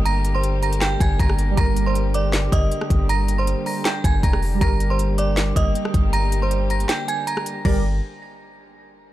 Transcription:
<<
  \new Staff \with { instrumentName = "Synth bell" } { \time 4/4 \key g \minor \tempo 4 = 158 <bes'' bes'''>8. <c'' c'''>8. <bes'' bes'''>8 <g'' g'''>8 <aes'' aes'''>8 <bes'' bes'''>4 | <bes'' bes'''>8. <c'' c'''>16 r8 <d'' d'''>4 <ees'' ees'''>4. | <bes'' bes'''>8. <c'' c'''>8. <bes'' bes'''>8 <g'' g'''>8 <aes'' aes'''>8 <bes'' bes'''>4 | <bes'' bes'''>8. <c'' c'''>16 r8 <d'' d'''>4 <ees'' ees'''>4. |
<bes'' bes'''>8. <c'' c'''>8. <bes'' bes'''>8 <g'' g'''>8 <aes'' aes'''>8 <bes'' bes'''>4 | bes'''8 r2. r8 | }
  \new Staff \with { instrumentName = "Synth keys" } { \time 4/4 \key g \minor <g g' bes'>1 | <g g' bes'>1~ | <g g' bes'>1 | <g g' bes'>1~ |
<g g' bes'>1 | <g g' bes' d''>8 r2. r8 | }
  \new Staff \with { instrumentName = "String section" } { \time 4/4 \key g \minor << { <g bes g'>1~ | <g bes g'>1~ | <g bes g'>1 | <g bes g'>1~ |
<g bes g'>1 | <d g bes g'>8 r2. r8 | } \\ { d1~ | d1~ | d1~ | d1~ |
d1 | r1 | } >> }
  \new Staff \with { instrumentName = "808-style bass" } { \clef bass \time 4/4 \key g \minor g,,2~ g,,8 g,,8 g,,4 | g,,2~ g,,8 g,,8 r8 g,,8~ | g,,4~ g,,16 r4 r16 g,,8 f,,4 | g,,2~ g,,8 g,,8 r8 g,,8~ |
g,,2 r2 | g,,4 r2. | }
  \new DrumStaff \with { instrumentName = "Drums" } \drummode { \time 4/4 hh8 hh8 hh8 hh16 hh16 <hc hh sn>8 <hh bd>8 <hh bd>16 ss16 hh8 | <hh bd>8 hh8 hh8 hh8 <hc hh sn>8 <hh bd>8 hh16 ss16 <hh bd>8 | hh8 hh8 hh8 hho8 <hc hh sn>8 <hh bd>8 <hh bd>16 ss16 hho8 | <hh bd>8 hh8 hh8 hh8 <hc hh sn>8 <hh bd>8 hh16 ss16 <hh bd>8 |
hh8 hh8 hh8 hh16 hh16 <hc hh sn>8 hh8 hh16 ss16 hh8 | <cymc bd>4 r4 r4 r4 | }
>>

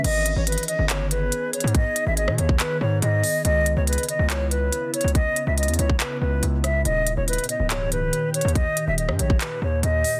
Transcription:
<<
  \new Staff \with { instrumentName = "Flute" } { \time 4/4 \key gis \minor \tempo 4 = 141 dis''8. cis''16 b'8 dis''8 cis''8 b'4 cis''8 | dis''8. e''16 dis''8 cis''8 b'8 cis''8 dis''4 | dis''8. cis''16 b'8 dis''8 cis''8 b'4 cis''8 | dis''8. e''16 dis''8 cis''8 b'8 b'4 e''8 |
dis''8. cis''16 b'8 dis''8 cis''8 b'4 cis''8 | dis''8. e''16 dis''8 cis''8 b'8 cis''8 dis''4 | }
  \new Staff \with { instrumentName = "Ambient pad" } { \time 4/4 \key gis \minor <dis b gis'>1~ | <dis b gis'>1 | <cis b e'>1~ | <cis b e'>1 |
<ais, dis g'>1~ | <ais, dis g'>1 | }
  \new Staff \with { instrumentName = "808-style bass" } { \clef bass \time 4/4 \key gis \minor gis,,8. gis,,8 r8 g,,4~ g,,16 r8. gis,16~ | gis,16 r8 gis,,8 b,16 dis,8 r8 gis,8 gis,8 r8 | cis,8. cis,8 r8 cis,4~ cis,16 r8. cis,16~ | cis,16 r8 cis,8 e,16 cis,8 r8 cis,8 cis,4 |
dis,,8. dis,,8 r8 cis,,4~ cis,,16 r8. dis,16~ | dis,16 r8 dis,,8 g,16 ais,,8 r8 dis,8 dis,8 r8 | }
  \new DrumStaff \with { instrumentName = "Drums" } \drummode { \time 4/4 <cymc hh>8 hh8 hh32 hh32 hh32 hh32 hh8 <hc hh>8 hh8 \tuplet 3/2 { hh16 r16 r16 hh16 hh16 hh16 } | <hh bd>8 hh8 hh16 ss16 hh16 bd16 <hc hh>4 hh8 hho8 | hh8 hh8 hh32 hh32 hh32 hh32 hh8 <hc hh>8 hh8 \tuplet 3/2 { hh16 r16 r16 hh16 hh16 hh16 } | <hh bd>8 hh8 hh32 hh32 hh32 hh32 hh16 bd16 <hc hh>4 hh8 <hh ss>8 |
hh8 hh8 hh32 hh32 hh32 hh32 hh8 <hc hh>8 hh8 \tuplet 3/2 { hh16 r16 r16 hh16 hh16 hh16 } | <hh bd>8 hh8 hh16 ss16 hh16 bd16 <hc hh>4 hh8 hho8 | }
>>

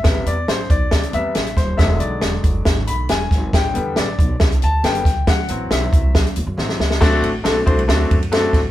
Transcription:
<<
  \new Staff \with { instrumentName = "Grand piano" } { \time 4/4 \key d \mixolydian \tempo 4 = 138 e''8 d''8 c''8 d''4 e''4 c''8 | e''8 d''4. r8 b''8 gis''4 | g''4 d''4 r8 a''8 g''4 | fis''4 e''4 r2 |
<a c' d' fis' a'>8 r8 <a c' d' fis' a'>8 <a c' d' fis' c''>8 <a c' d' fis' a'>8 r8 <a c' d' fis' a'>8 r8 | }
  \new Staff \with { instrumentName = "Grand piano" } { \clef bass \time 4/4 \key d \mixolydian <c g b>8 r2 <c g b>8 r4 | <d fis gis>1 | r8 <d g b>8 r2 <d g b>8 r8 | r8 <e fis c'>4. r4 <e fis c'>8 r8 |
r1 | }
  \new Staff \with { instrumentName = "Upright bass" } { \clef bass \time 4/4 \key d \mixolydian a,,8 e,8 a,,8 b,,8 c,8 e,8 a,,8 ees,,8 | e,,8 b,,8 e,,8 fis,,8 gis,,8 b,,8 e,,8 gis,,8 | a,,8 e,8 a,,8 b,,8 c,8 d,8 fis,,8 cis,8 | d,8 a,,8 b,,8 c,8. r16 d,16 fis,16 a,,8 cis,8 |
d,8 a,,8 b,,8 c,8 d,8 fis,4 a,,8 | }
  \new DrumStaff \with { instrumentName = "Drums" } \drummode { \time 4/4 <hh bd sn>8 hh8 <hh sn>8 <hh bd>8 <hh bd sn>16 hh16 hh8 <hh sn>16 hh16 <hh bd sn>8 | <hh bd sn>8 hh8 <hh sn>8 <hh bd>8 <hh bd sn>8 hh8 <hh sn>8 <hh bd sn>8 | <hh bd sn>8 hh8 <hh sn>8 <hh bd>8 <hh bd sn>16 hh16 hh8 <hh sn>16 hh16 <hh bd sn>8 | <hh bd sn>8 hh8 <hh sn>8 <hh bd>8 <hh bd sn>16 hh16 hh8 sn16 sn16 sn16 sn16 |
<cymc bd sn>8 cymr8 <cymr sn>8 <bd cymr>16 cymr16 <cymr sn>8 <bd cymr>16 cymr16 <cymr sn>8 <bd cymr sn>8 | }
>>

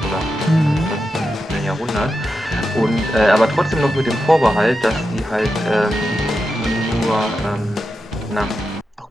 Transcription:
<<
  \new Staff \with { instrumentName = "Lead electric guitar" } { \time 4/4 \key d \minor \tempo 4 = 163 a'8 a'2. r8 | r4. a''8 c'''8 a''8 a''8 c'''8 | a''8 a''8 c'''8 a''8 a''8 c'''8 a''8 bes''8~ | bes''4. r4 d''8 g''4 |
bes''4 c'''8 d'''8 bes''8 r4. | r1 | }
  \new Staff \with { instrumentName = "Overdriven electric guitar" } { \clef bass \time 4/4 \key d \minor <g, d g>8 <d, a, d>8 <c g>16 <d, a,>16 <d, a,>8 <d, a,>16 <d, a,>16 <d, a,>16 r16 <d, a,>16 <d, a,>16 r8 | <g, d>16 <g, d>8 r8 <f, c>16 <g, d>8 r8. <bes, f>16 <g, d>8 <g, d>16 <g, d>16 | <c g c'>8 <g, d g>8 <f, c>16 <g, d>16 <g, d>8 <g, d>16 <g, d>16 <g, d>16 r16 <g, d>16 <g, d>16 r8 | <bes, f>16 <bes, f>8 r8 <g, d>16 <bes, f>8 r8. <c g>16 <bes, f>8 <bes, f>16 <bes, f>16 |
<d a>16 <e b>16 <bes, f>16 <g, d g>8 <bes, f>16 <g, d>16 <bes, f>16 <d a>16 <bes, f>16 <d a>16 <bes, f>16 <g, d>16 <bes, f>16 <d a>16 <f c'>16 | <d, a,>16 <d, a,>16 <d, a,>8 r4 <d, a,>16 <d, a,>16 <d, a,>16 <f, c>16 <d, a,>16 <g, d g>8 <d, a,>16 | }
  \new DrumStaff \with { instrumentName = "Drums" } \drummode { \time 4/4 <hho bd>8 bd8 <hho sn>8 sn8 <hho bd>4 <hho sn>8 sn8 | <cymc hho bd>4 <hho sn>16 bd8. <hho bd>8. bd16 <hho sn>8. sn16 | <hho bd>8 bd8 <hho sn>4 <hho bd>4 <hho sn>4 | <hho bd>4 <hho sn>16 bd16 sn8 <hho bd>8. bd16 <hho sn>8. sn16 |
<hho bd>8. bd16 <hho sn>16 bd8. <hho bd>8. bd16 <hho sn>8 sn8 | <hho bd>8 hho8 <hho sn>8 hho8 <hho bd>8 hho16 bd16 <hho sn>16 bd16 hho8 | }
>>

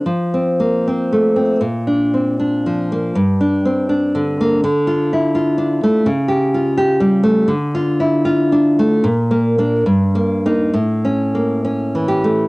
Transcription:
\new Staff \with { instrumentName = "Nylon-string guitar" } { \time 2/4 \key d \minor \tempo 4 = 79 << { r2 | r2 | r2 | r2 |
r2 | r2 | r2 | r4. g'8 | } \\ { \tuplet 3/2 { f8 c'8 bes8 c'8 a8 c'8 } | \tuplet 3/2 { bes,8 d'8 c'8 d'8 f8 bes8 } | \tuplet 3/2 { g,8 d'8 c'8 d'8 d8 bes8 } | \tuplet 3/2 { d8 f'8 e'8 f'8 d'8 a8 } |
\tuplet 3/2 { cis8 g'8 f'8 g'8 g8 a8 } | \tuplet 3/2 { d8 f'8 e'8 f'8 d'8 a8 } | \tuplet 3/2 { bes,8 bes8 <bes d'>8 g,8 bes8 <bes ees'>8 } | \tuplet 3/2 { a,8 cis'8 bes8 cis'8 e8 a8 } | } >> }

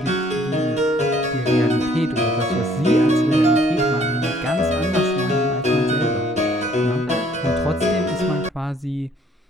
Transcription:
<<
  \new Staff \with { instrumentName = "Harpsichord" } { \time 6/8 \key b \lydian \tempo 4. = 85 << { fis'8 gis'4 ais'8 b'16 dis''16 cis''8 | gis''8 fis''4 dis''8 cis''4 | b'8 cis''8 dis''16 eis''16 dis''8 eis''8 fis''8 | \key fis \mixolydian gis''8 e''8 dis''16 cis''16 dis''8 cis''4 |
gis''8 fis''4 cis''8 b'4 | cis''8 b'4 gis'8 ais'8. cis''16 | } \\ { cis'2. | dis'4. e'4. | dis'2. | cis'4. cis'4. |
dis'4. dis'4. | e'4. e'4. | } >> }
  \new Staff \with { instrumentName = "Harpsichord" } { \clef bass \time 6/8 \key b \lydian fis4 dis4 cis4 | b,8. b8. ais,8. fis,8. | b,4 dis4 cis4 | \key fis \mixolydian e8. e,8. fis8. cis8. |
b,8. ais,8. gis,8. b,8. | e8. e,8. fis,8. fis8. | }
>>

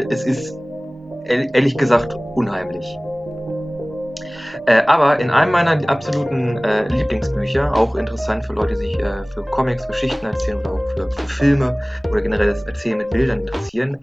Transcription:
<<
  \new Staff \with { instrumentName = "Flute" } { \time 4/4 \key c \minor \tempo 4 = 140 r4. ees''8 r2 | f''4. g''8 aes''8 f''4 ees''8 | r4. ees''8 r2 | f''4. g''8 f''2 |
r1 | r1 | r1 | r1 | }
  \new Staff \with { instrumentName = "Grand piano" } { \time 4/4 \key c \minor c''8. bes'16 c''4 r8 d''8 ees''4 | bes'8. c''16 d''4 c''8. ees''16 c''4 | c''8. bes'16 c''4 r8 d''8 ees''4 | bes'8. c''16 d''4 c''8 bes'4 g'8 |
c''8. bes'16 c''4 r8 d''8 ees''4 | bes'8. c''16 d''4 c''8. ees''16 c''4 | c''8. bes'16 c''4 r8 d''8 ees''4 | bes'8. c''16 d''4 c''8 bes'4 g'8 | }
  \new Staff \with { instrumentName = "Synth keys" } { \time 4/4 \key c \minor <ees g ees' c''>1 | <ees aes f' c''>2.~ <ees aes f' c''>8 <ees aes f' c''>8 | <ees g ees' c''>1 | <d g f' bes'>2. <d g f' bes'>4 |
r1 | r1 | r1 | r1 | }
  \new Staff \with { instrumentName = "String section" } { \time 4/4 \key c \minor <ees c' ees'>1 | <f, aes'>1 | <c' ees'>1 | <g, f bes>1 |
r1 | r1 | r1 | r1 | }
  \new Staff \with { instrumentName = "808-style bass" } { \clef bass \time 4/4 \key c \minor r1 | r1 | r1 | r1 |
c,8. c8. c,2~ c,8 | f,,8 f,16 f,,4. ees,,8. f,,8. r16 | c,8. c,8. c,2~ c,8 | g,,8. g,,8. d,16 r8. g,,4 bes,16 g,,16 | }
  \new DrumStaff \with { instrumentName = "Drums" } \drummode { \time 4/4 r4 r4 r4 r4 | r4 r4 r4 r4 | r4 r4 r4 r4 | r4 r4 r4 r4 |
bd8. bd16 r8 bd8 <hc sn>4 r4 | bd8. bd16 r4 r4 r8 <hc sn>8 | bd8. bd16 r8 bd8 <hc sn>4 r4 | bd8. bd16 r4 r8 bd8 r8 <hc sn>8 | }
>>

